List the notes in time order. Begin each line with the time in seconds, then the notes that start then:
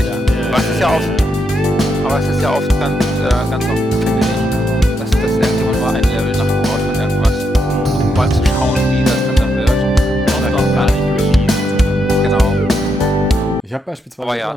Already playing: A2 C3 G3 A3 C4 E4 G4 B4
0.12 closed hi-hat
0.27 A1 A3 C4 E4 G4, kick, closed hi-hat, tambourine
0.43 closed hi-hat
0.58 A1, snare, tambourine
0.73 closed hi-hat
0.88 A1 A4, open hi-hat, tambourine
1.04 closed hi-hat
1.18 G1 G2 D3 B3 D4 F4 G4, kick, closed hi-hat
1.34 closed hi-hat
1.49 G1 A4, closed hi-hat, tambourine
1.64 B3 D4 F4 G4, closed hi-hat
1.79 G1, snare, tambourine
1.95 closed hi-hat
2.09 G1 B4, closed hi-hat, tambourine
2.25 closed hi-hat
2.40 B4, closed hi-hat, tambourine
2.55 closed hi-hat
2.70 G1 B3 D4 F4 G4, kick, closed hi-hat, tambourine
2.85 closed hi-hat
3.00 G1, snare, tambourine
3.16 closed hi-hat
3.30 A1 A2 C3 A3 C4 E4 G4, kick, open hi-hat, tambourine
3.46 closed hi-hat
3.61 A4, closed hi-hat, tambourine
3.76 closed hi-hat
3.91 A1, closed hi-hat, tambourine
4.06 A3 C4 E4 G4, closed hi-hat
4.21 A1 C5, snare, tambourine
4.37 closed hi-hat
4.52 A1, closed hi-hat
4.67 closed hi-hat
4.82 B4, kick, closed hi-hat, tambourine
4.97 closed hi-hat
5.12 A1 A3 C4 E4 A4, kick, closed hi-hat, tambourine
5.28 closed hi-hat
5.43 A1, snare, tambourine
5.58 closed hi-hat
5.73 A1 C5, open hi-hat, tambourine
5.89 closed hi-hat
6.03 G1 G2 D3 B3 D4 F4 G4 B4, kick, closed hi-hat, tambourine
6.19 closed hi-hat
6.34 G1, closed hi-hat, tambourine
6.48 B3 D4 F4 G4, closed hi-hat
6.64 G1, snare, tambourine
6.79 closed hi-hat
6.94 G1, closed hi-hat
7.10 closed hi-hat
7.25 kick, closed hi-hat, tambourine
7.40 closed hi-hat
7.55 G1 B3 D4 F4 G4, kick, closed hi-hat, tambourine
7.70 closed hi-hat
7.85 G1, high tom, tambourine
8.00 mid tom
8.15 G1, mid tom, tambourine
8.31 floor tom
8.45 C2 C3 D3 G3 C4 D4 G4 C5, kick, crash, tambourine
8.76 C2 C5, closed hi-hat, tambourine
9.06 snare, closed hi-hat, tambourine
9.37 C2, kick, closed hi-hat
9.67 C2 G3 C4 D4 G4 C5 D5, kick, closed hi-hat, tambourine
9.97 C2, kick, closed hi-hat, tambourine
10.27 D2 C5, snare, closed hi-hat, tambourine
10.57 F1 G3 C4 D4 G4 B4 C5, closed hi-hat, tambourine
10.88 G1 G2 G3 B3 D4 G4 B4, kick, closed hi-hat, tambourine
11.19 G1 A4, closed hi-hat, tambourine
11.34 kick
11.49 B4, snare, closed hi-hat, tambourine
11.79 G1, kick, closed hi-hat
12.09 G1 G3 B3 D4 G4 B4, closed hi-hat, tambourine
12.40 G1, kick, closed hi-hat, tambourine
12.70 A1 G4, snare, closed hi-hat, tambourine
13.00 G1 G3 B3 D4 G4 A4 B4, closed hi-hat, tambourine
13.30 A1 A2 E3 A3 C4 E4 G4 A4, kick, closed hi-hat